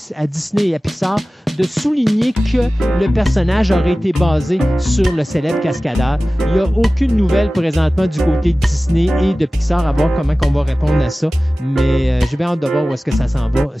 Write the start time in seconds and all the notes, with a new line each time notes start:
0.57 snare
0.87 snare
1.02 snare
1.17 snare
1.47 snare
1.62 snare
1.77 snare
2.07 snare
2.21 snare
2.36 A1 A2, crash
2.61 A2 E3, closed hi-hat
2.80 G3 A3 C4 E4 G4 C5, closed hi-hat
3.06 B1 A2 B2 E3
3.26 C2 C3, kick, cross-stick, closed hi-hat
3.51 A2 E3, closed hi-hat
3.70 G3 A3 C4 E4 G4 C5, closed hi-hat
3.96 A2 E3
4.15 D2 D3, closed hi-hat
4.40 D2 A2, closed hi-hat
4.59 C2 C3 F3 C4 D4 F4 C5, closed hi-hat
4.85 B1 D2 A2 B2
5.04 kick, cross-stick, closed hi-hat
5.30 D2 A2, closed hi-hat
5.49 F3 C4 D4 F4 C5, closed hi-hat
5.75 D2 A2, muted clean electric guitar stroke
5.95 A1 A2, closed hi-hat
6.20 A2 E3, closed hi-hat
6.39 G3 A3 C4 E4 G4 C5, closed hi-hat
6.65 B1 A2 E3, closed hi-hat
6.84 C2, kick, cross-stick, closed hi-hat
7.09 A2 E3, closed hi-hat
7.29 G3 A3 C4 E4 G4 C5, closed hi-hat
7.55 A2 E3, cross-stick, closed hi-hat
7.73 D2, closed hi-hat
7.98 D2 A2, closed hi-hat
8.18 C2 F#3 C4 D4 F#4 C5, closed hi-hat
8.45 B1 D2 A2
8.62 C2, kick, cross-stick, closed hi-hat
8.89 D2 A2, closed hi-hat
9.07 F#3 C4 D4 F#4 C5, closed hi-hat
9.34 D2 A2, muted clean electric guitar stroke
9.53 A1, closed hi-hat
9.79 closed hi-hat
9.97 E4 G4 C5, closed hi-hat
10.23 B1, closed hi-hat
10.42 C2, kick, cross-stick, closed hi-hat
10.67 closed hi-hat
10.87 E4 G4 C5, closed hi-hat
11.32 D2, closed hi-hat
11.57 closed hi-hat
11.76 C2 F4 A4 C5, cross-stick, closed hi-hat
12.02 B1
12.21 kick, cross-stick, closed hi-hat
12.47 closed hi-hat
12.65 F4 A4 C5, closed hi-hat
12.92 muted clean electric guitar stroke
13.11 A1 A2, closed hi-hat
13.37 closed hi-hat
13.55 E4 G4 C5, closed hi-hat